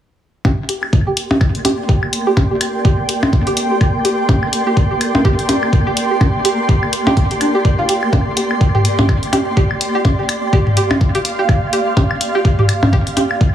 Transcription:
0.45 synth texture A#3 A#4, synth pluck G4, ambient pad G4, kick, percussion blips
0.69 synth pluck G4, closed hi-hat
0.83 claves
0.90 ambient pad D5 C6, kick
1.07 synth pluck G4
1.17 ambient pad G5, closed hi-hat
1.31 synth pluck G4, percussion blips
1.41 kick, claves
1.55 closed hi-hat
1.65 synth pluck G4, closed hi-hat, percussion blips
1.89 synth pluck G4, kick
2.03 claves
2.13 closed hi-hat
2.27 synth pluck G4
2.37 kick, percussion blips
2.51 synth pluck G4
2.61 closed hi-hat, claves
2.85 synth pluck G4, kick
3.09 synth pluck G4, closed hi-hat
3.23 percussion blips, claves
3.33 kick
3.47 synth pluck G4, closed hi-hat
3.57 closed hi-hat
3.71 synth pluck G4
3.81 kick, claves
4.05 synth pluck G4, closed hi-hat
4.29 synth pluck G4, kick, percussion blips
4.43 claves
4.53 closed hi-hat
4.67 synth pluck G4
4.77 kick
4.91 synth pluck G4
5.01 closed hi-hat, claves
5.15 percussion blips
5.25 synth pluck G4, kick
5.39 closed hi-hat
5.49 synth pluck G4, closed hi-hat, percussion blips
5.63 claves
5.73 kick
5.87 synth pluck G4
5.97 closed hi-hat
6.11 synth pluck G4
6.21 kick, percussion blips, claves
6.45 synth pluck G4, closed hi-hat
6.69 synth pluck G4, kick
6.83 claves
6.93 closed hi-hat
7.07 synth pluck G4, percussion blips
7.17 kick, closed hi-hat
7.31 synth pluck G4, closed hi-hat
7.41 synth pluck D4, closed hi-hat, claves
7.55 synth pluck G4
7.65 synth pluck D5, kick
7.79 synth pluck F4
7.89 synth pluck G4, closed hi-hat
8.03 claves
8.13 synth pluck G4, synth texture D5, kick, percussion blips
8.37 synth pluck G4, closed hi-hat
8.51 claves
8.61 kick
8.75 synth pluck G4, mid tom
8.85 closed hi-hat
8.99 synth pluck G4, mid tom, percussion blips
9.09 kick, claves
9.23 closed hi-hat
9.33 synth pluck G4, closed hi-hat, percussion blips
9.57 synth pluck G4, kick
9.71 claves
9.81 closed hi-hat
9.95 synth pluck G4
10.05 kick, percussion blips
10.19 synth pluck G4, ambient pad F5
10.29 closed hi-hat, claves
10.53 synth pluck G4, kick
10.67 mid tom
10.77 synth pluck G4, closed hi-hat
10.91 percussion blips, claves
11.01 kick
11.15 synth pluck G4, closed hi-hat
11.25 closed hi-hat
11.39 synth pluck G4
11.49 kick, claves
11.73 synth pluck G4, closed hi-hat
11.97 synth pluck G4, kick, percussion blips
12.11 claves
12.21 closed hi-hat
12.35 synth pluck G4
12.45 kick
12.59 synth pluck G4, mid tom
12.69 closed hi-hat, claves
12.83 mid tom, percussion blips
12.93 synth pluck G4, kick
13.07 closed hi-hat
13.17 synth pluck G4, closed hi-hat, percussion blips
13.31 claves
13.41 kick

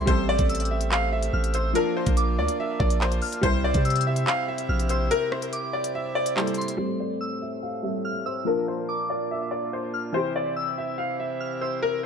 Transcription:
Already playing: harmonium C4 G4
0.06 808-style bass A1, felt piano G3 C4 A4, harmonium A3, upright piano C5, kick, closed hi-hat
0.29 upright piano D5
0.39 808-style bass A1, kick, closed hi-hat
0.49 synth bell E6, closed hi-hat
0.55 closed hi-hat
0.60 closed hi-hat
0.65 closed hi-hat
0.71 upright piano E5
0.81 closed hi-hat
0.91 upright piano F5, clap
1.12 upright piano E5
1.23 closed hi-hat
1.33 808-style bass A1, synth bell F6
1.44 closed hi-hat
1.54 upright piano C5, synth bell E6, closed hi-hat
1.73 felt piano F3 D4 A#4, harmonium A#3 D4 F4, upright piano A#4, closed hi-hat
1.97 upright piano C5
2.06 808-style bass A#1, kick, closed hi-hat
2.17 synth bell D6, closed hi-hat
2.38 808-style bass D2, upright piano D5
2.48 closed hi-hat
2.60 upright piano E5
2.80 808-style bass A#1, upright piano D5, kick
2.90 closed hi-hat
3.01 upright piano C5, clap
3.12 closed hi-hat
3.22 synth bell F6, open hi-hat
3.33 closed hi-hat
3.41 808-style bass C2, harmonium C3 C4 E4 G4, felt piano G3 E4 C5, upright piano C5, kick, closed hi-hat
3.64 upright piano D5
3.74 808-style bass C3, kick, closed hi-hat
3.85 synth bell E6, closed hi-hat
3.90 closed hi-hat
3.96 closed hi-hat
4.01 closed hi-hat
4.07 upright piano E5
4.16 closed hi-hat
4.27 upright piano F5, clap
4.48 upright piano E5
4.58 closed hi-hat
4.69 808-style bass A#1, synth bell F6
4.80 closed hi-hat
4.89 upright piano C5, synth bell E6, closed hi-hat
5.11 upright piano A#4, closed hi-hat
5.32 upright piano C5, cross-stick
5.42 closed hi-hat
5.53 synth bell D6, closed hi-hat
5.73 upright piano D5
5.84 closed hi-hat
5.95 upright piano E5
6.15 upright piano D5
6.26 closed hi-hat
6.36 felt piano G3 E4 A4, upright piano C5, clap
6.47 closed hi-hat
6.54 synth bell C6, closed hi-hat
6.61 closed hi-hat
6.68 closed hi-hat
6.77 harmonium A2 A3 C4 G4, felt piano G3 C4 A4, upright piano C5
7.00 upright piano D5
7.21 synth bell E6
7.42 upright piano E5
7.63 upright piano F5
7.83 felt piano G3 C4 A4, upright piano E5
8.05 synth bell F6
8.26 upright piano C5, synth bell E6
8.45 harmonium A#2 A#3 D4 F4, felt piano F3 D4 A#4, upright piano A#4
8.68 upright piano C5
8.89 synth bell D6
9.10 upright piano D5
9.31 upright piano E5
9.51 upright piano D5
9.73 upright piano C5
9.94 synth bell F6
10.13 harmonium C3 C4 E4 G4, felt piano E3 C4 G4, upright piano C5
10.36 upright piano D5
10.56 synth bell E6
10.78 upright piano E5
10.98 upright piano F5
11.20 upright piano E5
11.40 synth bell F6
11.61 upright piano C5, synth bell E6
11.82 upright piano A#4

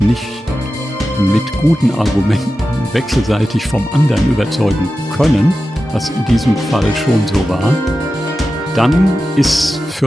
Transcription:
Already playing: fingered electric bass A#1, grand piano A#2 A#3 A4 D5, tonewheel organ A#3 A4 D5, string section A4 A5
0.08 clean electric guitar F4 A4 D5, closed hi-hat
0.21 fingered electric bass A#2, clean electric guitar F4 A4 D5, open hi-hat
0.34 muted clean electric guitar stroke, closed hi-hat
0.47 fingered electric bass C2, grand piano C3 A#3 D#4 D5, tonewheel organ C3 D#4, clean electric guitar D#4 A#4 D5, string section C5 C6, kick, closed hi-hat
0.61 muted clean electric guitar stroke, closed hi-hat
0.73 fingered electric bass C3, muted clean electric guitar stroke, open hi-hat
0.87 clean electric guitar D#4 A#4 D#5, closed hi-hat
1.00 fingered electric bass C2, kick, snare, clap
1.14 clean electric guitar D#4 A#4 D5, closed hi-hat
1.26 fingered electric bass C3, clean electric guitar D#4 A#4 D5, open hi-hat
1.39 muted clean electric guitar stroke, closed hi-hat
1.52 fingered electric bass C2, muted clean electric guitar stroke, kick, closed hi-hat
1.66 muted clean electric guitar stroke, closed hi-hat
1.80 fingered electric bass C3, string section A#4 A#5, open hi-hat
1.92 muted clean electric guitar stroke, closed hi-hat
2.06 fingered electric bass C2, grand piano C3 A#3 D#4 D5, kick, snare, clap
2.19 clean electric guitar D#4 A#4 D5, closed hi-hat
2.32 fingered electric bass C3, clean electric guitar D#4 A#4 D5, open hi-hat
2.46 muted clean electric guitar stroke, closed hi-hat
2.58 fingered electric bass A#1, grand piano A#2 A#3 A#4 D5, tonewheel organ F3, clean electric guitar F4 A4 D5, string section A4 A5, kick, closed hi-hat
2.72 muted clean electric guitar stroke, closed hi-hat
2.85 fingered electric bass A#2, muted clean electric guitar stroke, open hi-hat
2.99 clean electric guitar F4 A4 F5, closed hi-hat
3.12 fingered electric bass A#1, muted clean electric guitar stroke, kick, snare, clap
3.25 clean electric guitar F4 A4 D5, closed hi-hat
3.39 fingered electric bass A#2, clean electric guitar F4 A4 D5, string section A#4 A#5, open hi-hat
3.52 muted clean electric guitar stroke, closed hi-hat
3.64 fingered electric bass A#1, muted clean electric guitar stroke, kick, closed hi-hat
3.78 muted clean electric guitar stroke, closed hi-hat
3.91 fingered electric bass A#2, clean electric guitar F4 A4 D5, open hi-hat
4.05 muted clean electric guitar stroke, closed hi-hat
4.17 fingered electric bass A#1, muted clean electric guitar stroke, kick, snare, clap
4.31 clean electric guitar F4 A4 D5, closed hi-hat
4.43 grand piano D#3 A#3 G4 B4, fingered electric bass D#3, tonewheel organ D#3 C4 G4, clean electric guitar D#4 G4 C5, string section A4 A5, open hi-hat
4.53 grand piano C5
4.57 muted clean electric guitar stroke, closed hi-hat
4.70 clean electric guitar D#4 G4 C5, kick, closed hi-hat
4.84 muted clean electric guitar stroke, closed hi-hat
4.97 fingered electric bass D#3, muted clean electric guitar stroke, open hi-hat
5.11 clean electric guitar D#4 G4 D5, closed hi-hat
5.23 fingered electric bass D#2, muted clean electric guitar stroke, kick, snare, clap
5.37 clean electric guitar D#4 G4 C5, closed hi-hat
5.50 fingered electric bass D#3, clean electric guitar D#4 G4 C5, open hi-hat
5.63 muted clean electric guitar stroke, closed hi-hat
5.76 fingered electric bass D#2, string section G4 G5, muted clean electric guitar stroke, kick, closed hi-hat
5.89 muted clean electric guitar stroke, closed hi-hat
6.03 fingered electric bass D#3, clean electric guitar D#4 G4 C5, open hi-hat
6.16 muted clean electric guitar stroke, closed hi-hat
6.29 fingered electric bass D#2, grand piano D#3 A#3 G4 C5, muted clean electric guitar stroke, kick, snare, clap
6.42 clean electric guitar D#4 G4 C5, snare
6.56 fingered electric bass D#3, clean electric guitar D#4 G4 C5, snare
6.68 muted clean electric guitar stroke, snare
6.81 fingered electric bass D#2, grand piano D#3 D4 F4 G4, tonewheel organ D#3 D4 F4 G4, horn section G3 F4 A#4, string section D#4 D#5, kick, crash
6.95 clean electric guitar F4 G4 D#5, closed hi-hat
7.08 fingered electric bass D#3, string section D4 D5, clean electric guitar F4 G4 D#5, open hi-hat
7.22 muted clean electric guitar stroke, closed hi-hat
7.35 fingered electric bass D#2, kick, snare, clap
7.48 fingered electric bass D#2, muted clean electric guitar stroke, closed hi-hat
7.60 fingered electric bass D#3, string section C4 C5, clean electric guitar F4 G4 D5, open hi-hat
7.74 clean electric guitar F4 G4 D5, closed hi-hat
7.87 fingered electric bass D#2, muted clean electric guitar stroke, kick, closed hi-hat
8.00 string section D4 D5, clean electric guitar F4 G4 D5, closed hi-hat
8.13 fingered electric bass D#3, clean electric guitar F4 G4 D5, open hi-hat
8.26 string section D#4 D#5, muted clean electric guitar stroke, closed hi-hat
8.39 fingered electric bass D#2, kick, snare, clap
8.53 clean electric guitar F4 G4 D5, closed hi-hat
8.66 fingered electric bass D#3, muted clean electric guitar stroke, open hi-hat
8.79 muted clean electric guitar stroke, closed hi-hat
8.91 fingered electric bass D#2, grand piano D#3 D4 F4 G4, muted clean electric guitar stroke, kick, closed hi-hat
9.06 clean electric guitar F4 G4 D#5, closed hi-hat
9.18 fingered electric bass D#3, clean electric guitar F4 G4 D#5, open hi-hat
9.32 muted clean electric guitar stroke, closed hi-hat
9.45 fingered electric bass D#2, muted clean electric guitar stroke, kick, snare, clap
9.59 fingered electric bass D#2, muted clean electric guitar stroke, closed hi-hat
9.71 fingered electric bass D#3, clean electric guitar F4 G4 D5, open hi-hat
9.84 clean electric guitar F4 G4 D5, closed hi-hat

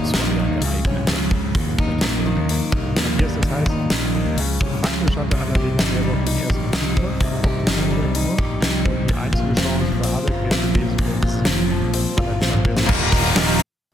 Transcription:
Already playing: picked electric bass D#2, steel-string acoustic guitar D#2 G3 A#3 D#4
0.14 picked electric bass A#1, steel-string acoustic guitar A#3, snare, open hi-hat
0.40 steel-string acoustic guitar D#3
0.48 picked electric bass D#2
0.61 picked electric bass C#2, steel-string acoustic guitar C#3, open hi-hat
0.85 picked electric bass C2, steel-string acoustic guitar C#4, kick
1.07 picked electric bass C#2, steel-string acoustic guitar C#3, snare, open hi-hat
1.31 steel-string acoustic guitar C#3, kick
1.55 picked electric bass D#2, steel-string acoustic guitar D#2, kick, open hi-hat
1.78 steel-string acoustic guitar D#4, kick
2.01 picked electric bass A#1, steel-string acoustic guitar A#3, snare, open hi-hat
2.26 steel-string acoustic guitar D#3
2.37 picked electric bass D#2
2.49 steel-string acoustic guitar A#3, open hi-hat
2.72 picked electric bass C2, steel-string acoustic guitar D#4, kick
2.96 picked electric bass D#2, steel-string acoustic guitar A#3, snare, open hi-hat
3.19 steel-string acoustic guitar G3, kick
3.42 picked electric bass D#2, steel-string acoustic guitar D#2, kick, open hi-hat
3.66 steel-string acoustic guitar D#4, kick
3.90 picked electric bass A#1, steel-string acoustic guitar A#3, snare, open hi-hat
4.15 steel-string acoustic guitar D#3
4.25 picked electric bass D#2
4.36 picked electric bass C#2, steel-string acoustic guitar C#3, open hi-hat
4.60 picked electric bass C2, steel-string acoustic guitar C#4, kick
4.84 picked electric bass C#2, steel-string acoustic guitar C#3, snare, open hi-hat
5.08 steel-string acoustic guitar C#3, kick
5.31 picked electric bass C2, steel-string acoustic guitar C3, kick, open hi-hat
5.55 steel-string acoustic guitar G4, kick
5.78 picked electric bass G1, steel-string acoustic guitar D#4, snare, open hi-hat
6.03 steel-string acoustic guitar G3
6.14 picked electric bass C2
6.26 steel-string acoustic guitar D#4, open hi-hat
6.49 picked electric bass A#1, steel-string acoustic guitar G4, kick
6.73 picked electric bass C2, steel-string acoustic guitar D#4, snare, open hi-hat
6.97 steel-string acoustic guitar C4, kick
7.20 picked electric bass C2, steel-string acoustic guitar C3, kick, open hi-hat
7.43 steel-string acoustic guitar G4, kick
7.67 picked electric bass G1, steel-string acoustic guitar D#4, snare, open hi-hat
7.91 steel-string acoustic guitar G3
8.02 picked electric bass C2
8.15 steel-string acoustic guitar D#4, open hi-hat
8.38 picked electric bass A#1, steel-string acoustic guitar G4, kick
8.61 picked electric bass C2, steel-string acoustic guitar D#4, snare, open hi-hat
8.85 steel-string acoustic guitar C4, kick
9.08 picked electric bass A#1, steel-string acoustic guitar A#2, kick, open hi-hat
9.33 steel-string acoustic guitar F4, kick
9.56 picked electric bass F1, steel-string acoustic guitar C4, snare, open hi-hat
9.80 steel-string acoustic guitar F3
9.92 picked electric bass A#1
10.03 steel-string acoustic guitar C4, open hi-hat
10.28 picked electric bass G1, steel-string acoustic guitar F4, kick
10.51 picked electric bass A#1, steel-string acoustic guitar C4, snare, open hi-hat
10.75 steel-string acoustic guitar A#3, kick
10.98 picked electric bass A#1, steel-string acoustic guitar A#2, kick, open hi-hat
11.23 steel-string acoustic guitar F4, kick
11.45 picked electric bass F1, steel-string acoustic guitar C4, snare, open hi-hat
11.70 steel-string acoustic guitar F3
11.81 picked electric bass A#1
11.94 steel-string acoustic guitar C4, open hi-hat
12.17 picked electric bass G1, steel-string acoustic guitar F4, kick
12.41 picked electric bass A#1, steel-string acoustic guitar C4, snare
12.53 mid tom
12.65 steel-string acoustic guitar A#3, kick
12.77 snare
12.86 picked electric bass D#1, overdriven electric guitar D#2 A#2 D#3 G3 A#3 D#4, string section G4 A#4 D#5 A#5, kick, crash
13.12 distorted electric guitar D#2 A#2, overdriven electric guitar D#3 G3 A#3 D#4, kick, open hi-hat
13.34 picked electric bass D#1, overdriven electric guitar D#2 A#2 D#3 G3 A#3 D#4, snare, open hi-hat
13.59 overdriven electric guitar A#3 D#4, open hi-hat

